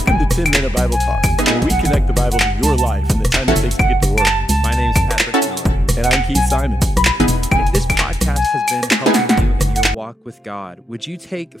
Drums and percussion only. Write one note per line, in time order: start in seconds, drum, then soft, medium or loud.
0.07 kick loud
0.07 claves medium
0.07 shaker soft
0.31 cross-stick medium
0.31 open hi-hat loud
0.31 shaker medium
0.46 closed hi-hat medium
0.46 claves medium
0.46 shaker soft
0.54 clap loud
0.54 shaker soft
0.77 cross-stick medium
0.77 open hi-hat loud
0.77 shaker medium
0.92 closed hi-hat medium
0.92 shaker soft
1.00 open hi-hat medium
1.00 shaker soft
1.24 kick loud
1.24 open hi-hat loud
1.24 claves medium
1.24 shaker medium
1.39 cross-stick medium
1.39 closed hi-hat medium
1.39 shaker soft
1.47 clap loud
1.47 shaker soft
1.62 kick medium
1.62 closed hi-hat soft
1.70 open hi-hat loud
1.70 shaker medium
1.85 closed hi-hat medium
1.85 shaker soft
1.93 kick loud
1.93 shaker soft
2.17 cross-stick medium
2.17 open hi-hat loud
2.17 shaker medium
2.32 closed hi-hat medium
2.32 shaker soft
2.40 clap loud
2.40 shaker soft
2.63 open hi-hat loud
2.63 shaker medium
2.78 closed hi-hat medium
2.78 shaker soft
2.86 shaker soft
3.10 kick loud
3.10 open hi-hat loud
3.10 shaker medium
3.25 cross-stick medium
3.25 closed hi-hat medium
3.25 shaker soft
3.33 clap loud
3.33 shaker soft
3.48 closed hi-hat medium
3.56 open hi-hat loud
3.56 shaker medium
3.71 closed hi-hat medium
3.71 shaker soft
3.79 kick loud
3.79 claves medium
3.79 shaker soft
4.03 cross-stick medium
4.03 open hi-hat loud
4.03 shaker medium
4.18 closed hi-hat medium
4.18 claves medium
4.18 shaker soft
4.26 clap loud
4.26 shaker soft
4.49 open hi-hat loud
4.49 shaker medium
4.64 closed hi-hat medium
4.64 shaker soft
4.72 open hi-hat medium
4.72 shaker soft
4.96 kick loud
4.96 open hi-hat loud
4.96 claves medium
4.96 shaker medium
5.11 cross-stick medium
5.11 closed hi-hat medium
5.11 shaker soft
5.19 clap loud
5.19 shaker soft
5.34 closed hi-hat medium
5.42 open hi-hat loud
5.42 shaker medium
5.57 closed hi-hat medium
5.57 shaker soft
5.65 kick loud
5.65 shaker soft
5.89 cross-stick medium
5.89 open hi-hat loud
5.89 shaker medium
6.04 closed hi-hat medium
6.04 shaker soft
6.12 clap loud
6.12 shaker soft
6.35 open hi-hat loud
6.35 shaker medium
6.50 closed hi-hat medium
6.50 shaker soft
6.58 shaker soft
6.82 kick loud
6.82 open hi-hat loud
6.82 shaker medium
6.97 cross-stick medium
6.97 closed hi-hat medium
6.97 shaker soft
7.05 clap loud
7.05 shaker soft
7.20 closed hi-hat medium
7.28 open hi-hat loud
7.28 shaker medium
7.43 closed hi-hat medium
7.43 shaker soft
7.51 kick loud
7.51 claves medium
7.51 shaker soft
7.67 closed hi-hat soft
7.75 cross-stick medium
7.75 open hi-hat loud
7.75 shaker medium
7.90 kick medium
7.90 closed hi-hat medium
7.90 claves medium
7.90 shaker soft
7.98 clap loud
7.98 shaker soft
8.13 closed hi-hat soft
8.21 cross-stick medium
8.21 open hi-hat loud
8.21 shaker medium
8.36 closed hi-hat medium
8.36 shaker soft
8.45 open hi-hat medium
8.45 shaker soft
8.68 open hi-hat loud
8.68 claves medium
8.68 shaker medium
8.83 cross-stick medium
8.83 closed hi-hat medium
8.83 shaker soft
8.91 snare medium
8.91 clap loud
8.91 shaker soft
9.06 snare medium
9.06 closed hi-hat medium
9.14 snare medium
9.14 open hi-hat loud
9.14 shaker medium
9.29 snare medium
9.29 closed hi-hat medium
9.29 shaker soft
9.38 kick loud
9.38 shaker soft
9.61 cross-stick medium
9.61 open hi-hat loud
9.61 shaker medium
9.76 closed hi-hat medium
9.76 shaker soft
9.84 clap loud
9.84 shaker soft